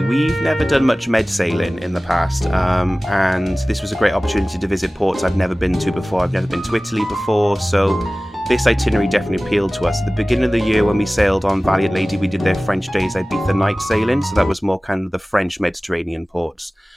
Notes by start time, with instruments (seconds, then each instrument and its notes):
Already playing: upright bass C3, muted trumpet A#4
0.28 upright bass G#2, hi-hat pedal, ride
0.58 grand piano C#4 E4 G4 A#4, kick, ride
0.73 upright bass A#2, ride
1.18 upright bass G2, hi-hat pedal, ride
1.49 grand piano F3 A#3 D#4 G#4 C5, ride
1.64 upright bass F2, ride
1.80 snare
1.95 snare, ride
2.09 upright bass C2, hi-hat pedal, ride
2.14 grand piano A#5
2.40 grand piano F3 A#3 D#4 G#4 G5, ride
2.54 upright bass G#1
2.58 grand piano G#5
2.88 grand piano G5
3.00 upright bass A#1, hi-hat pedal, ride
3.04 grand piano F5
3.32 grand piano D#5, ride
3.45 upright bass C2, ride
3.50 grand piano D5
3.77 grand piano D#5, muted upright bass stroke
3.91 upright bass C#2, grand piano F5, hi-hat pedal, ride
4.23 grand piano G#3 D4 G4 C5 G#5, kick, ride
4.36 upright bass D2, ride
4.83 upright bass D#2, hi-hat pedal, ride
5.14 grand piano G#3 D4 G4 C5, snare, ride
5.28 upright bass F2, ride
5.43 upright bass D#2
5.58 upright bass C2
5.73 upright bass G#2, grand piano D#3 G#3 D4 G4, hi-hat pedal, ride
6.05 ride
6.19 upright bass C3, ride
6.35 snare
6.50 grand piano D#6, muted upright bass stroke, snare, ride
6.64 upright bass A#2, hi-hat pedal, ride
6.69 grand piano D6
6.96 grand piano B5, snare, ride
7.10 upright bass G#2, ride
7.14 grand piano C6
7.43 grand piano D#5
7.55 upright bass F2, hi-hat pedal, ride
7.60 grand piano G5
7.86 grand piano F3 A#3 D#4 G#4 C6, snare
8.00 upright bass D#2, ride
8.05 grand piano A#5
8.34 grand piano A5
8.45 upright bass C2, hi-hat pedal, ride
8.49 grand piano G#5
8.78 grand piano G5, snare
8.91 upright bass G#1, grand piano C#3 F#3 B3 F4, ride
8.96 grand piano F5
9.26 grand piano G#4
9.37 upright bass A#1, grand piano B4, hi-hat pedal, ride
9.69 grand piano D#5, ride
9.83 upright bass G#1, ride
9.87 grand piano F5
10.16 grand piano D#5
10.28 upright bass A#1, grand piano C#5, hi-hat pedal, ride
10.59 grand piano C5, snare, ride
10.73 upright bass B1, grand piano F#3 B3 F4 A#4 B4, ride
11.18 upright bass D#2, hi-hat pedal, ride
11.49 ride
11.63 upright bass G#2, grand piano D#3 G#3 C#4 F#4
11.95 snare
12.09 upright bass F#2, hi-hat pedal, ride
12.39 grand piano D#3 G#3 C#4 F#4, ride
12.54 upright bass B2, ride
12.88 grand piano G#5
13.00 upright bass A#2, grand piano A#5, hi-hat pedal, ride
13.30 grand piano D#3 G#3 C#4 F#4 C6, muted upright bass stroke, ride
13.45 upright bass G#2, grand piano C#6
13.63 grand piano D#6
13.75 grand piano C#6, muted upright bass stroke
13.90 upright bass F#2, grand piano B5, hi-hat pedal, ride
14.21 grand piano A#5, ride
14.35 upright bass D#2, grand piano E3 A3 D4 G4 B5, ride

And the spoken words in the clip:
We've never done much med sailing in the past, um, and this was a great opportunity to visit ports I've never been to before. I've never been to Italy before, so this itinerary definitely appealed to us. At the beginning of the year, when we sailed on Valiant Lady, we did their French Daze Ibiza night sailing, so that was more kind of the French Mediterranean ports.